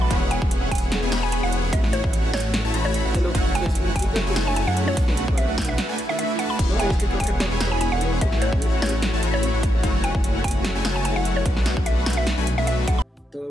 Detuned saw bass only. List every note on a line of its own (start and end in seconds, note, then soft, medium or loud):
0.11 0.40 E1 loud
0.42 0.70 E1 loud
0.71 1.00 E1 loud
1.03 1.10 E1 loud
1.12 1.41 E1 loud
1.43 1.71 E1 loud
1.73 2.02 A1 loud
2.04 2.32 A1 loud
2.33 2.63 A1 loud
2.65 2.72 A1 loud
2.74 3.03 A1 loud
3.05 3.33 A1 loud
3.35 3.64 F#1 loud
3.66 3.94 F#1 loud
3.96 4.25 F#1 loud
4.27 4.34 F#1 loud
4.36 4.65 F#1 loud
4.67 4.95 F#2 loud
4.97 5.26 B1 loud
5.28 5.56 B1 loud
5.58 5.78 B1 loud
6.59 6.88 E1 loud
6.90 7.18 E1 loud
7.20 7.49 E1 loud
7.51 7.59 E1 loud
7.61 7.90 E1 loud
7.92 8.20 E1 loud
8.21 8.50 A1 loud
8.53 8.80 A1 loud
8.82 9.11 A1 loud
9.13 9.21 A1 loud
9.23 9.52 A1 loud
9.54 9.82 A1 loud
9.83 10.12 F#1 loud
10.15 10.42 F#1 loud
10.44 10.73 F#1 loud
10.75 10.83 F#1 loud
10.85 11.14 F#1 loud
11.16 11.44 F#1 medium
11.46 11.75 B1 loud
11.77 12.05 B1 loud
12.06 12.36 B1 loud
12.38 12.56 B1 loud
12.58 12.86 B1 loud
12.88 13.02 B1 medium